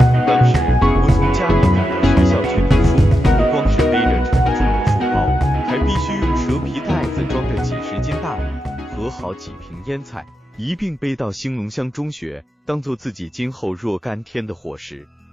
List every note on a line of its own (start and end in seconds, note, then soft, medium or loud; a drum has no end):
0.00 0.20 B2 loud
0.00 0.77 G#3 medium
0.00 0.77 B3 medium
0.00 0.77 D#4 medium
0.00 0.57 F#5 loud
0.00 muted clean electric guitar stroke soft
0.00 cajon bass loud
0.14 0.26 D#4 medium
0.14 0.27 G#4 medium
0.14 0.27 B4 medium
0.14 0.27 D#5 medium
0.14 cajon slap soft
0.27 0.51 C#4 medium
0.27 0.44 D#4 medium
0.27 0.51 D#4 medium
0.27 0.51 F#4 medium
0.27 0.41 G#4 loud
0.27 0.52 G#4 medium
0.27 0.40 B4 loud
0.27 0.41 F#5 loud
0.27 cajon slap soft
0.41 0.51 B2 medium
0.41 muted clean electric guitar stroke soft
0.41 cajon slap soft
0.54 0.82 G#5 loud
0.54 muted clean electric guitar stroke soft
0.54 cajon bass loud
0.54 cajon slap loud
0.68 0.78 B1 medium
0.68 muted clean electric guitar stroke soft
0.68 cajon slap soft
0.81 0.91 F#1 medium
0.81 3.22 F#3 medium
0.81 1.35 B3 medium
0.81 3.22 C#4 medium
0.81 1.36 C#4 medium
0.81 3.22 E4 medium
0.81 1.36 E4 medium
0.81 3.22 G#4 medium
0.81 1.36 G#4 medium
0.81 3.22 B4 medium
0.81 0.94 C#6 loud
0.81 cajon slap medium
0.95 1.05 F1 loud
0.95 muted clean electric guitar stroke soft
0.95 cajon slap soft
1.08 1.37 F#1 loud
1.08 2.67 B5 loud
1.08 muted clean electric guitar stroke soft
1.08 cajon bass loud
1.22 1.34 C#4 medium
1.22 1.35 F#4 medium
1.22 1.35 B4 medium
1.22 1.36 F#5 medium
1.22 cajon slap soft
1.35 1.49 C#4 medium
1.35 1.48 F#4 medium
1.35 1.48 B4 medium
1.35 1.48 E5 medium
1.35 cajon slap soft
1.49 1.59 F#1 medium
1.49 1.73 B3 medium
1.49 1.73 C#4 medium
1.49 1.73 E4 medium
1.49 1.73 G#4 medium
1.49 muted clean electric guitar stroke soft
1.49 cajon slap soft
1.62 1.82 F#2 loud
1.62 muted clean electric guitar stroke soft
1.62 cajon bass loud
1.62 cajon slap loud
1.76 1.88 C#4 medium
1.76 1.89 F#4 medium
1.76 1.89 B4 medium
1.76 1.89 E5 medium
1.76 cajon slap soft
1.89 2.03 C#4 medium
1.89 2.02 F#4 medium
1.89 2.02 B4 medium
1.89 2.02 E5 medium
1.89 cajon slap soft
2.03 2.13 F#1 medium
2.03 2.33 B3 loud
2.03 2.33 C#4 loud
2.03 2.33 E4 medium
2.03 2.33 G#4 loud
2.03 muted clean electric guitar stroke soft
2.03 cajon slap soft
2.16 2.36 F#2 loud
2.16 muted clean electric guitar stroke soft
2.16 cajon bass loud
2.16 cajon slap medium
2.30 2.42 C#4 soft
2.30 2.42 F#4 medium
2.30 2.43 B4 medium
2.30 2.43 E5 medium
2.30 cajon slap soft
2.43 2.60 C#4 medium
2.43 2.57 F#4 loud
2.43 2.56 B4 medium
2.43 2.57 F#5 loud
2.43 cajon slap medium
2.57 2.67 F#1 loud
2.57 muted clean electric guitar stroke soft
2.57 cajon slap soft
2.70 2.90 F#1 loud
2.70 2.94 B3 medium
2.70 2.95 C#4 medium
2.70 2.95 E4 medium
2.70 2.95 G#4 loud
2.70 muted clean electric guitar stroke soft
2.70 cajon bass loud
2.84 muted clean electric guitar stroke soft
2.84 cajon bass medium
2.98 3.17 G1 loud
2.98 cajon bass loud
3.11 muted clean electric guitar stroke soft
3.11 cajon bass medium
3.24 3.44 G#1 loud
3.24 7.53 G#3 medium
3.24 3.48 B3 medium
3.24 7.26 D#4 medium
3.24 3.48 D#4 medium
3.24 5.39 F#4 medium
3.24 3.49 F#4 medium
3.24 5.39 A#4 medium
3.24 3.49 A#4 medium
3.24 5.39 B4 medium
3.24 3.40 F#5 loud
3.24 muted clean electric guitar stroke soft
3.24 cajon bass loud
3.38 3.50 B3 medium
3.38 3.51 F#4 medium
3.38 3.51 A#4 medium
3.38 3.52 D#5 medium
3.38 3.79 D#5 medium
3.52 3.65 B3 medium
3.52 3.65 F#4 medium
3.52 3.65 A#4 medium
3.52 3.65 F#5 medium
3.52 cajon slap soft
3.65 3.75 G#1 loud
3.65 muted clean electric guitar stroke soft
3.65 cajon slap soft
3.78 4.08 B3 medium
3.78 4.09 D#4 medium
3.78 4.09 F#4 medium
3.78 4.09 A#4 loud
3.78 3.92 D#5 medium
3.78 muted clean electric guitar stroke soft
3.78 cajon bass loud
3.78 cajon slap loud
3.92 4.04 B3 medium
3.92 4.05 F#4 medium
3.92 4.05 A#4 medium
3.92 4.06 D#5 medium
3.92 4.31 F#5 loud
3.92 cajon slap soft
4.06 4.25 B1 medium
4.06 4.23 B3 medium
4.06 4.19 F#4 medium
4.06 4.19 A#4 medium
4.06 4.18 D#5 loud
4.06 cajon slap soft
4.19 muted clean electric guitar stroke soft
4.19 cajon slap soft
4.32 4.52 B1 medium
4.32 4.49 F#5 loud
4.32 muted clean electric guitar stroke soft
4.32 cajon bass loud
4.46 4.70 B3 medium
4.46 4.70 D#4 medium
4.46 4.70 F#4 medium
4.46 4.70 A#4 loud
4.46 4.87 G#5 loud
4.46 muted clean electric guitar stroke soft
4.46 cajon slap soft
4.60 4.79 G#1 loud
4.60 4.73 B3 medium
4.60 4.73 F#4 medium
4.60 4.72 A#4 loud
4.60 4.73 D#5 loud
4.60 cajon slap soft
4.73 4.86 B3 soft
4.73 4.86 F#4 medium
4.73 4.86 A#4 medium
4.73 4.87 F#5 medium
4.73 cajon slap soft
4.87 4.96 G#2 medium
4.87 4.94 G#5 loud
4.87 cajon bass loud
4.87 cajon slap loud
5.00 5.30 B3 medium
5.00 5.12 B3 medium
5.00 5.30 D#4 medium
5.00 5.30 F#4 medium
5.00 5.13 F#4 medium
5.00 5.13 A#4 medium
5.00 5.31 A#4 medium
5.00 5.13 D#5 medium
5.00 5.44 F#5 medium
5.00 cajon slap soft
5.14 5.24 G#1 medium
5.14 muted clean electric guitar stroke soft
5.14 cajon slap soft
5.27 5.37 C2 medium
5.27 muted clean electric guitar stroke soft
5.27 cajon slap soft
5.40 5.60 C#2 loud
5.40 7.28 C#3 medium
5.40 7.55 B3 medium
5.40 7.28 E4 medium
5.40 5.71 G#5 loud
5.40 muted clean electric guitar stroke soft
5.40 cajon bass loud
5.54 5.66 B3 medium
5.54 5.67 E4 medium
5.54 5.67 G#4 medium
5.54 5.68 D#5 medium
5.67 5.81 B3 medium
5.67 5.92 B3 medium
5.67 5.92 D#4 medium
5.67 5.81 E4 medium
5.67 5.92 E4 medium
5.67 5.81 G#4 medium
5.67 5.92 G#4 loud
5.67 5.81 E5 medium
5.67 5.96 B5 loud
5.67 cajon slap soft
5.81 5.91 C#2 loud
5.81 muted clean electric guitar stroke soft
5.81 cajon slap soft
5.95 6.46 B5 loud
5.95 muted clean electric guitar stroke soft
5.95 cajon bass loud
5.95 cajon slap loud
6.08 6.20 B3 medium
6.08 6.21 E4 medium
6.08 6.21 G#4 medium
6.08 6.22 D#5 medium
6.08 cajon slap soft
6.22 6.41 B1 loud
6.22 6.39 B3 medium
6.22 6.52 B3 medium
6.22 6.52 D#4 medium
6.22 6.35 E4 medium
6.22 6.52 E4 medium
6.22 6.34 G#4 medium
6.22 6.52 G#4 loud
6.22 6.34 D#5 medium
6.22 cajon slap soft
6.35 muted clean electric guitar stroke medium
6.35 cajon slap soft
6.49 muted clean electric guitar stroke soft
6.49 cajon bass loud
6.62 6.72 C#2 medium
6.62 muted clean electric guitar stroke soft
6.62 cajon slap soft
6.75 6.89 B3 medium
6.75 6.89 E4 medium
6.75 6.88 G#4 medium
6.75 6.89 D#5 loud
6.75 cajon slap soft
6.89 6.99 D#2 loud
6.89 7.19 B3 medium
6.89 7.02 B3 soft
6.89 7.19 D#4 medium
6.89 7.19 E4 medium
6.89 7.02 E4 soft
6.89 7.02 G#4 soft
6.89 7.19 A#4 loud
6.89 7.03 E5 medium
6.89 cajon slap soft
7.03 muted clean electric guitar stroke soft
7.03 cajon bass loud
7.03 cajon slap loud
7.16 7.26 C#2 medium
7.16 7.29 B3 medium
7.16 7.30 E4 medium
7.16 7.29 G#4 medium
7.16 7.30 D#5 medium
7.16 cajon slap soft
7.29 7.40 B1 medium
7.29 7.95 C#4 medium
7.29 7.95 D#4 medium
7.29 7.57 D#4 medium
7.29 7.95 F#4 medium
7.29 7.95 G#4 loud
7.29 muted clean electric guitar stroke soft
7.29 cajon slap soft
7.43 7.53 A#1 loud
7.43 muted clean electric guitar stroke medium
7.43 cajon slap soft
7.57 7.76 B1 loud
7.57 7.64 F#5 loud
7.57 muted clean electric guitar stroke soft
7.57 cajon bass loud
7.70 7.83 B3 medium
7.70 7.83 F#4 medium
7.70 7.84 G#4 medium
7.70 7.85 D#5 medium
7.70 8.09 D#5 medium
7.70 cajon slap soft
7.84 7.97 B3 medium
7.84 7.97 F#4 medium
7.84 7.97 G#4 medium
7.84 7.97 F#5 medium
7.84 cajon slap soft
7.97 8.07 B1 loud
7.97 muted clean electric guitar stroke soft
7.97 cajon slap soft
8.11 8.41 C#4 medium
8.11 8.41 D#4 medium
8.11 8.41 F#4 medium
8.11 8.41 G#4 medium
8.11 8.18 D#5 medium
8.11 muted clean electric guitar stroke medium
8.11 cajon bass loud
8.11 cajon slap loud
8.25 8.37 B3 soft
8.25 8.37 F#4 medium
8.25 8.37 G#4 medium
8.25 8.38 D#5 medium
8.25 8.63 F#5 loud
8.38 8.57 C#2 medium
8.38 8.55 B3 medium
8.38 8.51 F#4 medium
8.38 8.51 G#4 medium
8.38 8.50 D#5 medium
8.38 cajon slap soft
8.51 muted clean electric guitar stroke medium
8.51 cajon slap soft
8.65 8.84 C#2 medium
8.65 9.21 F#5 loud
8.65 muted clean electric guitar stroke soft
8.65 cajon bass loud
8.78 9.02 C#4 medium
8.78 9.02 D#4 medium
8.78 9.03 F#4 medium
8.78 9.03 G#4 medium
8.78 muted clean electric guitar stroke medium
8.78 cajon slap soft
8.92 9.12 B1 medium
8.92 9.05 B3 medium
8.92 9.05 F#4 medium
8.92 9.04 G#4 loud
8.92 9.05 D#5 medium
8.92 cajon slap soft
9.05 9.17 B3 medium
9.05 9.18 F#4 medium
9.05 9.18 G#4 medium
9.05 9.19 F#5 medium
9.05 cajon slap soft
9.19 9.29 B2 medium
9.19 9.36 B3 medium
9.19 9.32 F#4 medium
9.19 9.31 G#4 medium
9.19 9.31 D#5 medium
9.19 9.75 C#6 loud
9.19 cajon bass loud
9.19 cajon slap loud
9.32 9.44 C#4 medium
9.32 9.46 D#4 medium
9.32 9.46 F#4 medium
9.32 9.45 G#4 medium
9.32 muted clean electric guitar stroke soft
9.45 9.56 F#1 loud
9.45 9.89 B3 medium
9.45 9.89 C#4 medium
9.45 9.89 E4 medium
9.45 9.89 G#4 medium
9.45 muted clean electric guitar stroke soft
9.45 cajon slap soft
9.59 9.69 F1 medium
9.59 9.72 B3 soft
9.59 9.72 E4 medium
9.59 9.72 F#4 medium
9.59 9.72 C#5 medium
9.59 cajon slap soft
9.73 9.92 F#1 loud
9.73 11.36 B5 loud
9.73 muted clean electric guitar stroke soft
9.73 cajon bass loud
9.86 9.99 B3 medium
9.86 9.99 E4 medium
9.86 10.00 F#4 medium
9.86 10.01 C#5 medium
9.86 cajon slap soft
9.99 10.24 B3 medium
9.99 10.13 B3 medium
9.99 10.24 C#4 medium
9.99 10.24 E4 medium
9.99 10.13 E4 medium
9.99 10.12 F#4 medium
9.99 10.24 G#4 loud
9.99 10.13 D#5 medium
9.99 cajon slap soft
10.13 10.23 F#1 loud
10.13 muted clean electric guitar stroke soft
10.27 muted clean electric guitar stroke soft
10.27 cajon bass loud
10.27 cajon slap loud
10.40 10.53 B3 medium
10.40 10.53 E4 medium
10.40 10.53 F#4 medium
10.40 10.54 C#5 medium
10.40 cajon slap soft
10.53 10.73 E1 loud
10.53 10.84 B3 loud
10.53 10.71 B3 medium
10.53 10.84 C#4 loud
10.53 10.84 E4 loud
10.53 10.67 E4 medium
10.53 10.67 F#4 medium
10.53 10.84 G#4 loud
10.53 10.66 C#5 medium
10.67 muted clean electric guitar stroke medium
10.81 muted clean electric guitar stroke soft
10.81 cajon bass loud
10.94 11.04 F#1 medium
10.94 muted clean electric guitar stroke soft
11.08 11.21 B3 loud
11.08 11.21 E4 loud
11.08 11.21 F#4 loud
11.08 11.21 C#5 loud
11.08 cajon slap soft
11.21 11.31 G#1 loud
11.21 11.52 B3 medium
11.21 11.34 B3 medium
11.21 11.52 C#4 medium
11.21 11.52 E4 medium
11.21 11.34 E4 medium
11.21 11.34 F#4 medium
11.21 11.52 G#4 medium
11.21 11.35 D#5 medium
11.35 muted clean electric guitar stroke soft
11.35 cajon bass loud
11.35 cajon slap loud
11.48 11.58 F#1 medium
11.48 11.61 B3 medium
11.48 11.61 E4 medium
11.48 11.61 F#4 medium
11.48 11.62 C#5 medium
11.62 11.72 E1 medium
11.62 muted clean electric guitar stroke soft
11.76 11.85 F1 medium
11.76 muted clean electric guitar stroke soft